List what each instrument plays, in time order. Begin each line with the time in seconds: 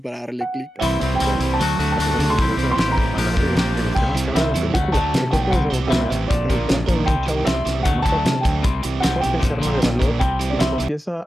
0.41 upright piano F#5
0.79 fingered electric bass C2, clean electric guitar C3 G3, overdriven electric guitar E3, upright piano E5, open hi-hat
0.83 clean electric guitar C4 E4
1.00 fingered electric bass C2, clean electric guitar G3 C4 E4, overdriven electric guitar C4, open hi-hat
1.15 upright piano G5
1.20 fingered electric bass C2, clean electric guitar C3 G3 C4 E4, overdriven electric guitar E3, open hi-hat
1.39 fingered electric bass C2, overdriven electric guitar C4, clean electric guitar C4 E4, open hi-hat
1.44 clean electric guitar G3
1.54 upright piano A5
1.59 fingered electric bass D2, clean electric guitar D3 F#3 A3 D4 F#4, overdriven electric guitar F#3, open hi-hat
1.79 fingered electric bass D2, overdriven electric guitar A3, clean electric guitar A3 D4 F#4, open hi-hat
1.92 upright piano A5
1.98 fingered electric bass D2, clean electric guitar F#3 A3 D4 F#4, overdriven electric guitar A4, open hi-hat
2.19 fingered electric bass D2, overdriven electric guitar D4, open hi-hat
2.30 upright piano C6
2.37 fingered electric bass C2, clean electric guitar C3 G3 C4 E4, overdriven electric guitar E3, kick, open hi-hat
2.42 clean electric guitar G4
2.57 fingered electric bass C2, overdriven electric guitar C4, clean electric guitar C4 E4 G4, open hi-hat
2.71 upright piano C6
2.76 fingered electric bass A1, clean electric guitar C3 G3 C4 E4, overdriven electric guitar E3, snare, open hi-hat
2.80 clean electric guitar G4
2.92 upright piano A#5
2.96 overdriven electric guitar C4, clean electric guitar C4 E4 G4, kick, open hi-hat
3.15 fingered electric bass A#1, clean electric guitar A#2 D3 F3 A#3 D4 G4, overdriven electric guitar F3, open hi-hat
3.36 fingered electric bass F2, clean electric guitar F3 A#3 D4 G4, overdriven electric guitar A#3, kick, open hi-hat
3.55 fingered electric bass A#1, clean electric guitar F3 A#3 D4 G4, overdriven electric guitar G4, snare, open hi-hat
3.76 overdriven electric guitar D4, open hi-hat
3.95 fingered electric bass C2, clean electric guitar C3 G3 C4, upright piano G5, kick, crash
4.15 clean electric guitar C3 G3, overdriven electric guitar G3 C4 E4, closed hi-hat
4.35 fingered electric bass C2, clean electric guitar C3 G3 C4, upright piano E5, snare, closed hi-hat
4.54 fingered electric bass E2, clean electric guitar C3 G3, overdriven electric guitar G3 C4 E4, closed hi-hat
4.74 fingered electric bass D2, clean electric guitar D3 F#3 A3, upright piano F#5, kick, closed hi-hat
4.92 clean electric guitar D3 F#3 A3, overdriven electric guitar A3 D4 F#4, upright piano A5, kick, closed hi-hat
5.13 fingered electric bass C3, clean electric guitar D3 F#3, snare, closed hi-hat
5.32 fingered electric bass B1, clean electric guitar D3 F#3, overdriven electric guitar A3 D4 F#4, upright piano G5, kick, closed hi-hat
5.42 upright piano G5
5.50 fingered electric bass C2, clean electric guitar C3 G3 C4, upright piano F#5, kick, closed hi-hat
5.70 fingered electric bass C2, clean electric guitar C3 G3, overdriven electric guitar E3 C4 E4 G4, closed hi-hat
5.87 clean electric guitar C3 G3 C4, upright piano E5
5.92 fingered electric bass C2, snare, closed hi-hat
6.10 fingered electric bass A1, clean electric guitar C3 G3, overdriven electric guitar E3 C4 E4 G4, closed hi-hat
6.28 fingered electric bass A#1, clean electric guitar A#2 D3 F3, upright piano D5, kick, closed hi-hat
6.48 fingered electric bass A#1, clean electric guitar A#2 D3 F3, overdriven electric guitar F3 A#3 D4 A#4, kick, closed hi-hat
6.69 fingered electric bass A#1, clean electric guitar A#2 D3, snare, closed hi-hat
6.87 fingered electric bass A#1, clean electric guitar A#2 D3, overdriven electric guitar F3 A#3 D4 A#4, kick, closed hi-hat
7.05 fingered electric bass C2, clean electric guitar C3 G3 C4, upright piano G5, kick, closed hi-hat
7.26 clean electric guitar C3 G3, overdriven electric guitar E3 C4 E4 G4, closed hi-hat
7.45 fingered electric bass C2, clean electric guitar C3 G3 C4, upright piano E5, snare, closed hi-hat
7.65 fingered electric bass C2, clean electric guitar C3 G3, overdriven electric guitar E3 C4 E4 G4, snare, closed hi-hat
7.83 fingered electric bass D2, clean electric guitar D3 F#3 A3, upright piano F#5, kick, closed hi-hat
8.02 clean electric guitar D3 F#3 A3, overdriven electric guitar F#3 A3 D4 A4, upright piano A5, kick, closed hi-hat
8.25 fingered electric bass C3, clean electric guitar D3 F#3, snare, closed hi-hat
8.41 clean electric guitar D3, overdriven electric guitar A3 D4 A4, upright piano G5
8.45 fingered electric bass D2, clean electric guitar F#3, overdriven electric guitar F#3, kick, closed hi-hat
8.62 fingered electric bass C2, clean electric guitar C3 G3 C4, kick, closed hi-hat
8.82 fingered electric bass C2, clean electric guitar C3 G3, overdriven electric guitar E3 C4 E4 G4, closed hi-hat
9.00 clean electric guitar C3 G3 C4, upright piano F#5, snare, closed hi-hat
9.04 fingered electric bass C2
9.20 clean electric guitar C3 G3, overdriven electric guitar E3 C4 E4 G4, upright piano G5, closed hi-hat
9.25 fingered electric bass B1
9.39 clean electric guitar A#2 D3 F3, kick, closed hi-hat
9.43 fingered electric bass A#1
9.59 clean electric guitar A#2 D3 F3, overdriven electric guitar D4 A#4
9.63 fingered electric bass A#1, overdriven electric guitar F3 A#3, closed hi-hat
9.79 clean electric guitar A#2 D3, snare, closed hi-hat
9.84 fingered electric bass A#1
9.99 fingered electric bass A#1, clean electric guitar A#2 D3, overdriven electric guitar F3 A#3 D4 A#4, kick, closed hi-hat
10.19 fingered electric bass C2, clean electric guitar C3 G3 C4, upright piano G5, kick, closed hi-hat
10.40 clean electric guitar C3 G3, overdriven electric guitar E3 C4 E4 G4, closed hi-hat
10.50 upright piano D5
10.59 fingered electric bass C2, clean electric guitar C3 G3 C4, upright piano E5, snare, closed hi-hat
10.79 fingered electric bass C2, overdriven electric guitar E3 C4 E4 G4, clean electric guitar G3, closed hi-hat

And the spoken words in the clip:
para darle clic. Bueno, empezamos si querés a, hablar de, de, los temas que habla la película. El corto de Sabotonar eh, trata de un chavo que se llama Jorge, y Jorge se arma de valor y le confiesa